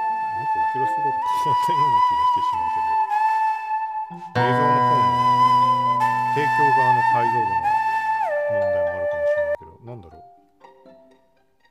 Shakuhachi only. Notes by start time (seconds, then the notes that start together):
Already playing: A5
1.22 B5
2.53 A5
3.09 A5
4.38 B5
6.00 A5
7.63 A5
8.30 D5